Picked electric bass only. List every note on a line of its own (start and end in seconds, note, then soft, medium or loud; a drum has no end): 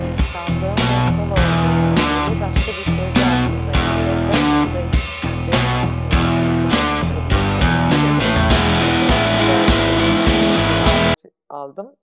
0.00 0.18 E1 medium
0.19 muted picked electric bass stroke soft
0.50 0.77 E1 medium
0.79 1.07 B1 medium
1.08 1.36 E1 medium
1.38 1.93 E1 medium
1.98 2.25 D2 medium
2.27 2.55 E1 medium
2.57 muted picked electric bass stroke soft
2.86 3.14 E1 medium
3.15 3.43 B1 medium
3.46 3.73 E1 medium
3.75 4.30 E1 medium
4.35 4.62 D2 loud
4.66 4.92 E1 medium
4.93 muted picked electric bass stroke soft
5.24 5.51 E1 medium
5.55 5.82 B1 loud
5.84 6.11 E1 medium
6.14 6.68 E1 medium
6.72 7.00 D2 medium
7.01 7.29 E1 medium
7.32 7.59 G1 loud
7.62 7.89 E1 loud
7.90 8.18 D2 medium
8.20 8.48 A1 medium
8.51 8.94 E1 medium
9.09 9.53 A1 medium
9.68 10.12 G#1 medium
10.27 10.49 D2 medium
10.58 10.80 G#1 loud
10.86 11.14 E1 medium